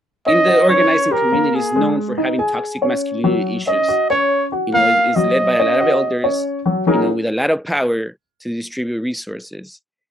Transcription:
<<
  \new Staff \with { instrumentName = "Trumpet" } { \time 4/4 \key fis \major \tempo 4 = 141 r8 dis''4 cis''4 ais'4 gis'8~ | gis'8 r2. r8 | r8 dis''4 cis''4 r8 eis''4 | dis''2. r4 |
ais'8 r2. r8 | }
  \new Staff \with { instrumentName = "Upright piano" } { \time 4/4 \key fis \major r8 <cis' cis''>8 <fis' fis''>8 <cis' cis''>4 <g' g''>8 <ais ais'>4 | <gis gis'>4 <dis' dis''>8 <gis' gis''>4 <cis' cis''>4 <fis fis'>8~ | <fis fis'>8 <cis' cis''>8 <fis' fis''>8 <cis' cis''>4 <fis' fis''>8 <ais ais'>4 | <fis fis'>4 <cis' cis''>8 <fis' fis''>4 <cis' cis''>4 <fis fis'>8 |
<fis cis' dis' fis' gis' ais'>8 r2. r8 | }
>>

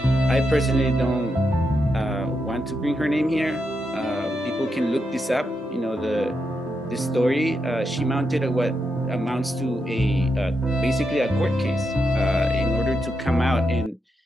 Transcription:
<<
  \new Staff \with { instrumentName = "Violin" } { \time 3/4 \key c \major \tempo 4 = 91 e''2 r4 | r2 e''4 | d''4 c''4. r8 | r2. |
r2. | r4 e''8 d''8 c''8 e''8~ | e''2~ e''8 r8 | }
  \new Staff \with { instrumentName = "Felt piano" } { \time 3/4 \key c \major r4. c''8 e''16 a''8. | r2. | r2. | r2. |
r2. | r2. | r2 g''8 e''8 | }
  \new Staff \with { instrumentName = "Felt piano" } { \time 3/4 \key c \major c4 <c' e' g'>2 | c16 e'16 g16 e'16 g'16 e'16 g16 e'16 g16 e'16 g'16 e'16 | g,16 e'16 g16 e'16 g'16 e'16 g16 e'16 g16 e'16 g'16 e'16 | f,16 f16 c16 f16 a16 f16 c16 f16 c16 f16 a16 f16 |
c,16 f16 c16 f16 a16 f16 c16 f16 c16 f16 a16 f16 | c4 <c' e' b'>4 <c' e' c''>4 | g,4 <c' e' b'>4 <c' e' b'>4 | }
  \new Staff \with { instrumentName = "Fingered electric bass" } { \clef bass \time 3/4 \key c \major c,2 g,16 e,16 d,16 c,16 | r2. | r2. | r2. |
r2. | c,2 g,4 | c,2 e,4 | }
>>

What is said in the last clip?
I personally don't uh, want to bring her name here. Uh, people can look this up. You know the this story, uh, she mounted what amounts to a uh, basically a court case uh, in order to come out and,